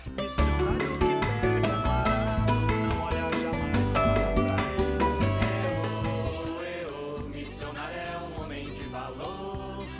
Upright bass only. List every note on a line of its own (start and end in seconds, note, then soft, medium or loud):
0.38 0.68 D2 medium
0.69 1.00 D2 medium
1.01 1.21 D3 medium
1.22 1.42 A1 medium
1.42 1.83 A1 medium
1.85 2.05 B1 medium
2.06 2.36 A1 medium
2.37 2.67 A1 medium
2.69 2.89 A2 medium
2.90 3.10 E2 medium
3.10 3.51 E2 medium
3.52 3.73 E2 medium
3.73 4.03 G1 medium
4.05 4.35 G1 medium
4.36 4.57 G2 loud
4.57 4.77 D2 medium
4.78 5.18 D2 medium
5.20 5.40 G1 loud
5.41 5.71 A1 medium
5.73 6.03 A1 medium
6.04 6.24 A2 loud
6.25 6.45 E2 medium
6.46 6.86 E2 medium
6.88 7.08 E2 medium